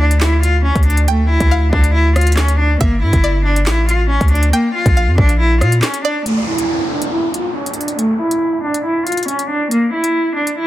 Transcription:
Already playing: D2 D5
0.00 D4
0.11 closed hi-hat
0.21 E4, snare, clap
0.43 F4, closed hi-hat
0.65 C#4
0.76 D2, kick, closed hi-hat
0.83 D4, closed hi-hat
0.90 closed hi-hat
0.97 closed hi-hat
1.08 A3 G5, closed hi-hat
1.30 E4
1.40 D2, kick, closed hi-hat
1.51 F5
1.73 D2 D4, kick
1.84 closed hi-hat
1.94 E4
2.16 F4, cross-stick, closed hi-hat
2.21 closed hi-hat
2.27 closed hi-hat
2.32 closed hi-hat
2.37 C#4, snare, clap, closed hi-hat
2.48 closed hi-hat
2.59 D4
2.81 G1 A#3 E5, kick, closed hi-hat
3.02 G2 E4
3.13 G1, kick, closed hi-hat
3.24 D5
3.45 D4
3.56 closed hi-hat
3.66 A1 E4, snare, clap
3.89 F4, closed hi-hat
4.10 C#4
4.21 D2, kick, closed hi-hat
4.28 D4, closed hi-hat
4.35 closed hi-hat
4.43 closed hi-hat
4.53 A#3 G5, closed hi-hat
4.75 F4
4.86 A#1, kick, closed hi-hat
4.97 F5
5.07 F2
5.18 A#1 D4, kick, cross-stick
5.29 closed hi-hat
5.40 E4
5.61 A#2 F4, cross-stick, closed hi-hat
5.72 closed hi-hat
5.82 C#4, snare, clap, closed hi-hat
5.94 closed hi-hat
6.05 D4 D5
6.26 A3, closed hi-hat, downlifter
6.48 E4
6.58 closed hi-hat
6.91 D4
7.02 closed hi-hat
7.12 E4
7.34 F4, closed hi-hat
7.56 C#4
7.66 closed hi-hat
7.74 D4, closed hi-hat
7.81 closed hi-hat
7.88 closed hi-hat
7.99 A3, closed hi-hat
8.20 E4
8.31 closed hi-hat
8.63 D4
8.74 closed hi-hat
8.85 E4
9.07 F4, closed hi-hat
9.12 closed hi-hat
9.17 closed hi-hat
9.23 closed hi-hat
9.28 C#4, closed hi-hat
9.39 closed hi-hat
9.50 D4
9.71 A#3, closed hi-hat
9.93 E4
10.04 closed hi-hat
10.36 D4
10.47 closed hi-hat
10.58 E4

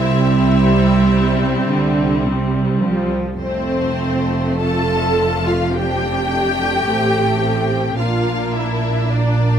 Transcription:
Already playing: C2
0.00 C3 G3 C4 E4 E5
1.69 D3
2.25 C3
2.81 F3
3.38 F1 F2 A3 C4 C5
4.61 F4 A4 A5
5.46 F4 F5
5.73 C4 D4 G4 G5
6.31 A3
6.87 A1 A2 C4
7.43 C4
7.97 A#1 A#2 A#3 D4 F4 F5
8.54 E4 E5
9.10 A#3 D4 D5

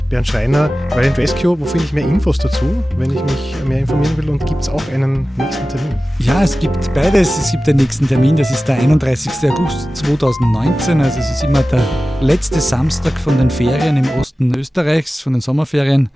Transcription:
Already playing: F1
0.28 snare, hi-hat pedal
0.51 E1 G3 C4 F4 A4, snare
0.65 F1 B4, brush sweep
0.69 C5
0.89 D#5, snare
1.02 snare, hi-hat pedal
1.27 G3 C4 F4 A4 C5, snare
1.40 C2, brush sweep
1.65 G3 C4 F4 A4
1.78 snare, hi-hat pedal
2.01 C#2 F3 A#3 D#4 G4
2.15 C2, brush sweep
2.39 D5
2.52 C5, snare, hi-hat pedal
2.90 F2, brush sweep
3.15 G3 C4 F4 A4
3.27 C2, snare, hi-hat pedal
3.52 snare
3.66 A#1, brush sweep
3.89 D3 G3 C4 F4
4.04 snare, hi-hat pedal
4.27 kick
4.40 F1 D3 G3 C4 F4, brush sweep
4.78 G#1, snare, hi-hat pedal
5.15 B1, brush sweep
5.39 G#3 C#4 D4 F4 G5
5.52 F5, snare, hi-hat pedal
5.76 muted upright bass stroke, snare
5.89 F1, brush sweep
6.27 G#3 C#4 D4 G#4, snare, hi-hat pedal
6.50 snare
6.64 F1 G3 C4 F4 A4, brush sweep
7.02 G5, snare, hi-hat pedal
7.24 E1 G3 C4 F4 A4 G#5, snare
7.29 A5
7.39 A1 F5, brush sweep
7.78 snare, hi-hat pedal
8.02 snare
8.14 A1 E3 A3 D4 G4 D5, brush sweep
8.40 E5
8.52 C5, snare, hi-hat pedal
8.65 snare
8.77 C3 F3 A#3 F4, snare
8.90 D2, brush sweep
9.27 G#5, snare, hi-hat pedal
9.50 C3 F3 A#3 F4 A#5
9.65 G1 G5, brush sweep
10.03 snare, hi-hat pedal
10.27 C6
10.41 A#1 A#5, brush sweep
10.65 C3 F3 A#3 D4 A5
10.78 A#1 G5, snare, hi-hat pedal
11.02 F5, snare
11.16 C2 E5, brush sweep
11.40 D5
11.54 C5, snare, hi-hat pedal
11.77 D3 G3 C4 E4 A#4, muted upright bass stroke, kick, ride
11.91 G1, brush sweep
12.29 snare, hi-hat pedal
12.51 G3 C4 F4 A4, snare
12.67 F1, brush sweep
13.04 snare, hi-hat pedal
13.28 C3 F3 A#3 D4, muted upright bass stroke, snare
13.41 D2, brush sweep
13.65 C3 F3 A#3 D4 F5
13.79 F#5, snare, hi-hat pedal
14.03 E5, snare
14.17 C2 E3 A3 D4 G4, brush sweep

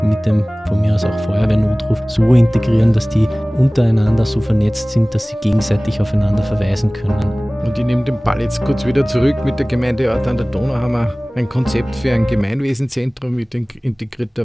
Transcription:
Already playing: F2 C3 F3 C4 D#4 G#4 D#5
0.30 C5
0.48 F5
0.65 F2 D#5
1.02 F3 C4 D#4 G#4
1.41 C2
2.16 A#1 C5
2.54 C2 G2 G3 D4 D#4 C5
2.95 D5
3.11 D2
3.30 G3 D4 D#4 D5
3.72 G4
4.06 C2 G3 D4 D#4 G4 C5
4.46 C5
5.22 D5
5.58 C2 C3 G#3 C4 D#4 C5
5.97 D#5
6.16 A#1
6.33 G#3 C4 D#4 B4
6.41 C5
6.74 G#4
7.08 C2 G#3 C4 D#4 G#4 C5
7.48 D5
8.24 A#1 D5
8.61 C2 G2 G3 C4 D#4 C5
9.00 D#5
9.20 D2
9.37 G3 C4 D#4 C5
9.70 D5
9.77 C5
10.13 C2 G3 D4 D#4 C5
10.54 D5
11.30 A#4
11.65 C2 C3 G#3 C4 D#4 C5
12.07 C5
12.22 A#1

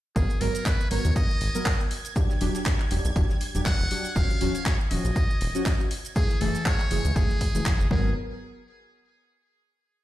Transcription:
0.16 G#1 F#3 B3 G#4 A#4 G#6, kick, closed hi-hat, tambourine, shaker
0.30 closed hi-hat, shaker
0.41 G#1 F#3 B3 A#4, open hi-hat, tambourine
0.55 closed hi-hat, shaker
0.66 B4, kick, snare, clap, closed hi-hat, tambourine, shaker
0.81 shaker
0.91 G#1 F#3 B3 A#4 C#5, open hi-hat, tambourine
1.05 D#2, closed hi-hat, shaker
1.16 D#5, kick, closed hi-hat, tambourine, shaker
1.31 shaker
1.41 G#1, open hi-hat, tambourine
1.55 F#3 B3 A#4, closed hi-hat, shaker
1.66 kick, snare, clap, closed hi-hat, open hi-hat, shaker
1.81 shaker
1.91 open hi-hat, tambourine
2.05 closed hi-hat, shaker
2.16 F#3 D4 G4, kick, closed hi-hat, tambourine, shaker
2.30 snare, shaker
2.41 E1 F#3 D4 G4, open hi-hat, tambourine
2.55 snare, closed hi-hat, shaker
2.66 kick, snare, clap, closed hi-hat, tambourine, shaker
2.80 clap, shaker
2.91 E1 F#3 D4 G4, open hi-hat, tambourine
3.05 B1, closed hi-hat, shaker
3.16 E1 F#3 D4 G4, kick, closed hi-hat, tambourine, shaker
3.30 snare, shaker
3.41 open hi-hat, tambourine
3.55 E1 F#3 D4 G4, closed hi-hat, shaker
3.66 F#5, kick, snare, clap, closed hi-hat, tambourine, shaker
3.80 E1, shaker
3.91 F#3 D4 G4, open hi-hat, tambourine
4.05 closed hi-hat, shaker
4.16 D#1 F3 C#4 F#4 F5, kick, closed hi-hat, tambourine, shaker
4.30 closed hi-hat, shaker
4.41 D#1 F3 C#4 F#4, open hi-hat, tambourine
4.55 closed hi-hat, shaker
4.66 C#5, kick, snare, clap, closed hi-hat, tambourine, shaker
4.81 shaker
4.91 D#1 F3 C#4 F#4 D#5, open hi-hat, tambourine
5.05 A#1, closed hi-hat, shaker
5.16 kick, closed hi-hat, tambourine, shaker
5.31 shaker
5.41 D#1, open hi-hat, tambourine
5.55 F3 C#4 F#4, closed hi-hat, shaker
5.66 kick, snare, clap, closed hi-hat, open hi-hat, shaker
5.81 shaker
5.91 open hi-hat, tambourine
6.05 closed hi-hat, shaker
6.16 E3 A3 G#4, kick, closed hi-hat, tambourine, shaker
6.30 snare, shaker
6.41 F#1 E3 A3 G#4 A4, open hi-hat, tambourine
6.55 snare, closed hi-hat, shaker
6.66 C#5, kick, snare, clap, closed hi-hat, tambourine, shaker
6.80 clap, shaker
6.91 F#1 E3 A3 G#4, open hi-hat, tambourine
7.05 C#2, closed hi-hat, shaker
7.16 F#1 E3 A3 G#4, kick, closed hi-hat, tambourine, shaker
7.30 snare, shaker
7.41 kick, open hi-hat, tambourine
7.55 F#1 E3 A3 G#4, closed hi-hat, shaker
7.66 kick, snare, clap, closed hi-hat, tambourine, shaker
7.80 F#1, shaker
7.90 G#1 F#3 B3 G#4 A#4, kick

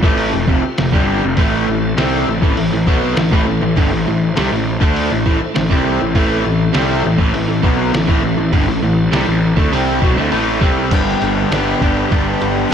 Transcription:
Already playing: C4 F4
0.03 A1 A2 E3 A3, kick
0.18 open hi-hat
0.33 F1 F2 C3
0.48 F1 F2 C3, kick
0.64 muted overdriven electric guitar stroke, muted picked electric bass stroke
0.78 F1 F2 C3, snare, open hi-hat
0.93 G1 G2 D3 G3, kick
1.23 F1 F2 C3
1.37 A1 A2 E3 A3 C4 A4 E5, kick, open hi-hat
1.67 A1 A2 E3
1.97 C2 C3 G3 C4, snare, open hi-hat
2.27 A1 A2 E3
2.42 A1 A2 E3, kick
2.57 A1 A2 E3, open hi-hat
2.72 A1 A2 E3
2.87 B1 B2 F#3 B3, kick
3.17 A1 A2 E3, snare, open hi-hat
3.32 A1 A2 E3, kick
3.46 A1 A2 E3
3.61 A1 A2 E3
3.76 G1 G2 D3 A4 C5 E5, kick, open hi-hat
3.90 A1 A2 E3
4.05 A1 A2 E3
4.36 C2 C3 G3, snare, open hi-hat
4.51 A1 A2 E3
4.80 D2 D3 A3 D4, kick
4.96 open hi-hat
5.11 A1 A2 E3
5.26 A1 A2 E3, kick
5.41 muted overdriven electric guitar stroke, muted picked electric bass stroke
5.55 A1 A2 E3, snare, open hi-hat
5.70 C2 C3 G3 C4, kick
6.01 A1 A2 E3
6.15 A1 A2 E3 A3 C4 A4 E5, kick, open hi-hat
6.45 A1 A2 E3
6.74 C2 C3 G3 C4, snare, open hi-hat
7.05 A1 A2 E3
7.18 A1 A2 E3, kick
7.34 A1 A2 E3, open hi-hat
7.49 A1 A2 E3
7.64 B1 B2 F#3 B3, kick
7.93 A1 A2 E3, snare, open hi-hat
8.08 A1 A2 E3, kick
8.22 A1 A2 E3
8.38 A1 A2 E3
8.53 G1 G2 D3 C4 E4 A4, kick, open hi-hat
8.67 A1 A2 E3
8.81 A1 A2 E3
9.12 C2 C3 G3, snare, open hi-hat
9.27 A1 A2 E3
9.57 D2 D3 A3, kick
9.73 C2 C3 G3 C4, open hi-hat
10.02 B1 B2 F#3, kick
10.16 D2 D3 A3
10.32 A1 A2 E3 A3, open hi-hat
10.61 C2 C3 G3 C4, kick
10.91 G1 G2 D3 G3 B3 D4 G4 B4, kick, closed hi-hat, crash
11.22 G1 D4 G4 B4, closed hi-hat
11.51 G1 G2 D3 G3 B3 D4 G4 B4, snare, closed hi-hat
11.80 G1 G2 D3 G3 B3 D4 G4, kick, closed hi-hat
12.10 G1 G2 D3 G3 B3 D4 G4, kick, closed hi-hat
12.40 G1 D4 G4 B4, closed hi-hat
12.68 G3 D4

